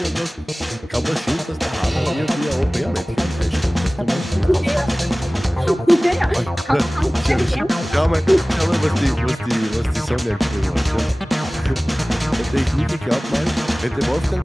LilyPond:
<<
  \new Staff \with { instrumentName = "Acid bass" } { \clef bass \time 4/4 \key f \minor \tempo 4 = 133 ees,16 ees16 r16 ees,16 ees16 ees,16 bes,16 ees,16 ees,16 ees16 g16 ees,16 ees16 ees,16 ees,16 ees,16 | f,16 c16 f16 bes,16 f16 r8 ees,16 f16 f,16 f,16 bes,16 f16 r16 f,16 ees,16 | f8 f,16 aes16 f16 ees,16 f,16 ees,16 g,16 f,16 f16 f,16 f16 ees,16 f,16 ees,16 | f,16 c16 f16 bes,16 f16 r8 ees,16 f16 f,16 f,16 bes,16 f16 r16 f,16 ees,16 |
f8 f,16 aes16 f16 ees,16 f,16 ees,16 g,16 f,16 aes,16 f,16 f,16 aes,16 f,16 aes,16 | ees,16 bes,16 ees16 aes,16 ees16 r8 des,16 ees16 ees,16 ees,16 aes,16 ees16 r16 ees,16 des,16 | ees8 ees,16 g16 ees16 des,16 ees,16 des,16 f,16 ees,16 ees16 ees,16 ees16 des,16 ees,16 des,16 | ees,16 bes,16 ees16 aes,16 ees16 r8 des,16 ees16 ees,16 ees,16 aes,16 ees16 r16 ees,16 des,16 | }
  \new Staff \with { instrumentName = "Fingered electric bass" } { \clef bass \time 4/4 \key f \minor r1 | f,8 r4 f,8 r4 ees,4 | f,8 r4 f,4 c,4~ c,16 g,16 | f,8 r4 f,8 r4 ees,4 |
f,8 r4 f,4 c,8 g,4 | ees,8 r4 ees,8 r4 des,4 | ees,8 r4 ees,4 bes,,4~ bes,,16 f,16 | ees,8 r4 ees,8 r4 des,4 | }
  \new DrumStaff \with { instrumentName = "Drums" } \drummode { \time 4/4 hh16 sn16 hh8 hho16 sn16 hh8 hh16 sn16 <hh sn>16 <hh sn>16 hh8 <hh sn>16 sn16 | <cymc hh bd>8 hh8 <hh sn>16 sn16 hh16 bd16 hh8 hh8 <hh sn>16 hh16 <hh bd>16 sn16 | <hh bd>16 sn16 <hh bd>8 <hho sn>16 sn16 hh16 bd16 hh16 sn16 hh16 sn16 hh16 sn16 hh16 sn16 | <hh bd>8 hh8 <hh sn>16 sn16 hh16 bd16 hh8 hh8 <hh sn>16 hh16 <hh bd>16 sn16 |
<hh bd>16 sn16 <hh bd>8 <hho sn>16 sn16 hh16 bd16 hh16 sn16 hh16 sn16 hh16 sn16 hh16 sn16 | <hh bd>8 hh8 <hh sn>16 sn16 hh16 bd16 hh8 hh8 <hh sn>16 hh16 <hh bd>16 sn16 | <hh bd>16 sn16 <hh bd>8 <hho sn>16 sn16 hh16 bd16 hh16 sn16 hh16 sn16 hh16 sn16 hh16 sn16 | <hh bd>8 hh8 <hh sn>16 sn16 <hh sn>16 <hh sn>16 <hh sn>16 <hh sn>16 hh8 <hh sn>16 hh16 <hh bd>8 | }
>>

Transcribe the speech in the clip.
irgendwas, kann passieren, dass der Haverer irgendwie ein Au-pair-Mädchen einstellt. Weißt du, man? Du musst auf. ja, ja, ja, kann Schau, schau, schau mal, schau mal was, die, was, die, was die Sonja geschrieben hat. Schau. Hätte ich nie geglaubt, mal, hätte Wolfgang